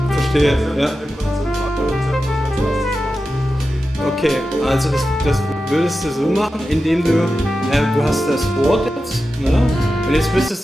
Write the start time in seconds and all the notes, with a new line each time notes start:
Already playing: C2
0.09 G4
0.18 hi-hat pedal, ride
0.39 A1 A3 D4 G4 C5, kick, ride
0.44 E4
0.53 D2
0.86 cross-stick, hi-hat pedal, ride
1.08 F#1, ride
1.20 G1 D4, ride
1.44 F4
1.54 hi-hat pedal, ride
1.76 A3 D4 G4 C5, ride
1.88 C2 G4, ride
2.13 C5
2.22 cross-stick, hi-hat pedal, ride
2.27 A4
2.45 ride
2.50 G4
2.57 G1 A3 D4 G4 C5, ride
2.83 B4
2.92 A4, hi-hat pedal, ride
3.14 G4, ride
3.25 C2, ride
3.60 cross-stick, hi-hat pedal, ride
3.83 ride
3.95 G1 D4, ride
4.23 F4
4.29 hi-hat pedal, ride
4.51 A3 D4 G4 C5, ride
4.64 C2
4.68 G4
4.92 C5
4.97 cross-stick, hi-hat pedal, ride
5.03 A4
5.09 D2
5.20 A1, kick, ride
5.25 G4
5.32 G2
5.67 hi-hat pedal, ride
5.89 ride
6.01 D2, ride
6.23 A3 D4 G4 C5
6.35 cross-stick, hi-hat pedal, ride
6.59 snare, ride
6.71 F2, ride
6.86 E4
6.98 F4
7.05 A2 G3 C4 F4 A#4, hi-hat pedal, ride
7.27 ride
7.39 G2, ride
7.44 G4
7.62 snare
7.73 A2, hi-hat pedal, ride
7.77 A4
8.00 F4
8.07 F2 A3 D4 G4 C5, ride
8.30 snare
8.41 G2, hi-hat pedal, ride
8.64 A#3 D#4 A4 D5, kick, ride
8.77 D#2
9.11 A#1, hi-hat pedal, ride
9.34 ride
9.46 C2 C4 F4 A#4 D#5, ride
9.52 D#4
9.68 muted upright bass stroke, kick, crash
9.74 F4
9.80 G1, hi-hat pedal
10.03 ride
10.15 A1 G4, ride
10.37 snare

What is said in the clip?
wirren Verstehe, Konzept ja. zu dem zentralen Konzept, was ich als erstes mal wirklich verstehen. okay. Also das, das würdest du so machen, indem du, äh, du hast das Wort jetzt, ne? Mhm. Und jetzt müsstest